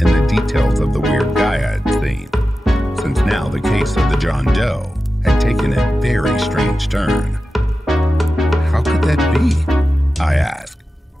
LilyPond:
<<
  \new Staff \with { instrumentName = "Synth stab" } { \time 4/4 \key gis \minor \tempo 4 = 92 <gis b dis' gis'>8. <gis b dis' gis'>8. <gis b dis' gis'>8 <gis b dis' gis'>16 r8 <gis b dis' gis'>16 r4 | <gis ais cis' fis'>8. <gis ais cis' fis'>8. <gis ais cis' fis'>8 <gis ais cis' fis'>16 r8 <gis ais cis' fis'>16 r4 | <gis b dis' gis'>8. <gis b dis' gis'>8. <gis b dis' gis'>8 <gis b dis' gis'>16 r8 <gis b dis' gis'>16 r4 | <ais cis' dis' fis'>8. <ais cis' dis' fis'>8. <ais cis' dis' fis'>8 <ais cis' dis' fis'>16 r8 <ais cis' dis' fis'>16 r4 | }
  \new Staff \with { instrumentName = "Sub bass" } { \clef bass \time 4/4 \key gis \minor gis,,8. gis,,8. fis,,8 gis,,8. gis,,8 r16 gis,,16 r16 | fis,,8. fis,,8. gis,,8 gis,,8. fis,,8. gis,,8 | gis,,8. gis,,8. fis,,8 gis,,8. gis,,8 r16 gis,,16 r16 | dis,8. dis,8. dis,8 dis,8. cis,8. dis,8 | }
  \new DrumStaff \with { instrumentName = "Drums" } \drummode { \time 4/4 bd8 ss16 bd16 r8. ss16 r4 r8 <bd ss>8 | bd8 ss16 bd16 ss8. ss16 bd16 ss8 bd16 r4 | bd8 ss16 bd16 r8. ss16 r4 r8 <bd ss>8 | r8 <hh ss>8 ss8 hh16 ss16 r16 ss16 hh8 r8 hh8 | }
>>